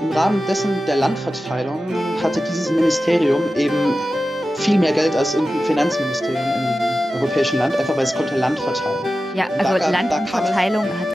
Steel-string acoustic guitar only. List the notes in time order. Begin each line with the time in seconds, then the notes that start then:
Already playing: G4
0.00 B3 D4
0.11 C3 E3 G3 C4 G4
0.42 E3 G3 C4 G4
0.56 C3 E3 G3 C4 G4
0.86 G3 C4 G4
1.00 C3 E3 G3 C4 G4
1.31 E3 G3 C4 G4
1.45 C3 E3 G3 C4 G4
1.74 G3 C4 G4
1.89 F3 A3 C4 F4
2.19 F3 A3 C4 F4
2.33 F3 A3 C4 F4
2.63 A3 C4 F4
2.78 F3 A3 C4 F4
3.08 F3 A3 C4 F4
3.23 F3 A3 C4 F4
3.53 A3 C4 F4
3.67 G2 D3 G3 C4 D4 G4
3.97 G3 C4 D4 G4
4.12 G2 D3 G3 C4 D4 G4
4.43 G3 C4 D4 G4
4.57 G2 D3 G3 C4 D4 G4
4.86 G3 C4 D4 G4
5.01 G2 D3 G3 C4 D4 G4
5.32 G3 C4 D4 G4
5.45 F3 A3 C4 F4
5.76 F3 A3 C4 F4
5.90 F3 A3 C4 F4
6.21 A3 C4 F4
6.34 F3 A3 C4 F4
6.65 F3 A3 C4 F4
6.80 F3 A3 C4 F4
7.10 A3 C4 F4
7.25 G3 B3 D4 G4
7.56 G3 B3 D4 G4
7.70 G3 B3 D4 G4
8.00 B3 D4 G4
8.15 G3 B3 D4 G4
8.45 G3 B3 D4 G4
8.60 G3 B3 D4 G4
8.90 B3 D4 G4
9.04 G3 B3 D4 G4
9.35 G3 B3 D4 G4
9.49 G3 B3 D4 G4
9.79 B3 D4 G4
9.93 G3 B3 D4 G4
10.24 G3 B3 D4 G4
10.38 G3 B3 D4 G4
10.69 B3 D4 G4
10.83 F3 A3 C4 F4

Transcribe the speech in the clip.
im Rahmen dessen der Landverteilung hatte dieses Ministerium eben viel mehr Geld als irgendein Finanzministerium in einem europäischen Land, einfach weil es konnte Land verteilen. Ja, Und also da gab- Land da hat